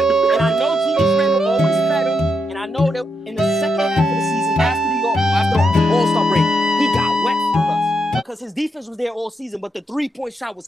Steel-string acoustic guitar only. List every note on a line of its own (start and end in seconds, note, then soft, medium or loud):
0.00 0.34 E2 medium
0.00 0.99 G3 medium
0.00 1.02 C#4 medium
0.00 1.02 G4 medium
0.39 0.94 E3 medium
0.99 1.54 A2 medium
0.99 3.37 G3 medium
1.59 2.14 E3 medium
1.59 3.35 C#4 medium
2.19 2.74 E2 medium
2.78 3.34 E3 medium
3.38 3.93 A2 medium
3.38 5.74 G3 medium
3.96 4.52 E3 medium
3.96 5.74 C#4 medium
4.56 5.12 E2 medium
5.15 5.54 G2 medium
5.55 5.73 F#2 medium
5.73 6.30 E2 medium
5.73 6.34 E3 medium
5.73 8.11 G#3 medium
5.73 6.35 D4 medium
5.77 8.12 G#4 medium
6.35 6.91 E3 medium
6.35 8.12 D4 medium
6.94 7.50 B2 medium
7.54 8.10 E3 medium
8.13 8.23 B2 medium
8.13 8.23 A3 medium